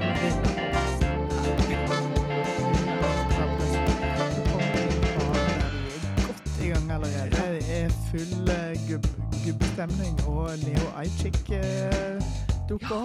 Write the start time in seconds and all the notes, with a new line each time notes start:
Already playing: G2 F3 A#3 C4 D4 E4 G4
0.01 A#4 D5 F5
0.15 F3 A#3 D4 G4 A#4 D5 F5, open hi-hat, muted conga, low conga
0.30 G1 E5, muted clean electric guitar stroke, closed hi-hat
0.43 F5, muted clean electric guitar stroke, kick, snare, closed hi-hat, high conga
0.57 F3 A#3 D4 G4 A#4 D5 F5, high conga
0.72 C2 G3 F4 A#4 D5 F5, open hi-hat, high conga
0.86 muted clean electric guitar stroke, closed hi-hat
1.00 D2 F3 C4 D4 A4 C5 F5, kick, closed hi-hat, muted conga
1.16 muted clean electric guitar stroke
1.29 D2 F3 C4 D4 A4, muted clean electric guitar stroke, open hi-hat
1.43 F3 C4 D4 E4 A4 C5 F5, closed hi-hat
1.58 muted clean electric guitar stroke, kick, snare, closed hi-hat, high conga
1.72 D2 A4 C5 F5
1.87 D3 F3 D4 A4, muted clean electric guitar stroke, open hi-hat
2.01 muted clean electric guitar stroke, closed hi-hat
2.15 D3, muted clean electric guitar stroke, kick, closed hi-hat, muted conga
2.30 A4 C5 F5
2.44 F3 C4 D4 A4 C5 F5, open hi-hat, muted conga
2.58 C3, muted clean electric guitar stroke, closed hi-hat
2.73 D3, muted clean electric guitar stroke, kick, snare, closed hi-hat, high conga
2.88 F3 C4 D4 A4 C5 F5, high conga
3.01 D2 F3 D4 A4 C5 F5, open hi-hat, high conga
3.15 C2, muted clean electric guitar stroke, closed hi-hat
3.29 D2 F3 C4 D4 A4 C5 E5 F5, kick, closed hi-hat, muted conga
3.45 muted clean electric guitar stroke
3.58 D2 F3 C4 D4 A4, muted clean electric guitar stroke, open hi-hat, muted conga
3.72 F3 C4 D4 A4 C5 F5, closed hi-hat
3.87 muted clean electric guitar stroke, kick, snare, closed hi-hat, high conga
4.02 D2 A4 C5 F5
4.16 D3 F3 D4 A4, muted clean electric guitar stroke, open hi-hat
4.30 muted clean electric guitar stroke, closed hi-hat, low conga
4.45 D3, muted clean electric guitar stroke, kick, snare, muted conga, low conga
4.59 A4 C5 F5, snare
4.73 F3 C4 D4 A4 C5 F5, snare, muted conga, low conga
4.87 D2, muted clean electric guitar stroke, snare
5.02 A4 C5 F5, kick, snare, high conga
5.16 D2 F3 C4 D4 F4, muted clean electric guitar stroke, snare, high conga
5.29 C2 F3 D4 A4, muted clean electric guitar stroke, snare, high conga
5.45 F1 A4 C5 F5, snare
5.59 G1, kick, crash, muted conga
5.87 open hi-hat, muted conga
6.02 G2, closed hi-hat
6.17 kick, snare, closed hi-hat, high conga
6.46 D2, open hi-hat
6.60 closed hi-hat, low conga
6.75 kick, closed hi-hat, muted conga
6.89 G1
7.03 G2, open hi-hat, muted conga
7.18 closed hi-hat
7.32 kick, snare, closed hi-hat, high conga
7.60 A1, open hi-hat, high conga
7.75 closed hi-hat
7.89 A1, kick, closed hi-hat, muted conga
8.18 open hi-hat, muted conga
8.32 A2, closed hi-hat
8.46 kick, snare, closed hi-hat, high conga
8.74 A2, open hi-hat
8.89 closed hi-hat
9.03 kick, closed hi-hat, muted conga, low conga
9.18 A1
9.32 A2, open hi-hat, muted conga, low conga
9.46 closed hi-hat
9.60 A2, kick, snare, closed hi-hat, high conga
9.89 D2, open hi-hat, high conga
10.04 A#1, closed hi-hat
10.18 C2, kick, closed hi-hat, muted conga
10.46 open hi-hat, muted conga
10.61 C3, closed hi-hat
10.75 kick, snare, closed hi-hat, high conga
11.04 E2, open hi-hat
11.19 closed hi-hat, low conga
11.33 kick, closed hi-hat, muted conga
11.49 C2
11.63 C3, open hi-hat, muted conga
11.77 closed hi-hat
11.91 kick, snare, closed hi-hat, high conga
12.20 G1, open hi-hat, high conga
12.35 closed hi-hat
12.49 F1, kick, closed hi-hat, muted conga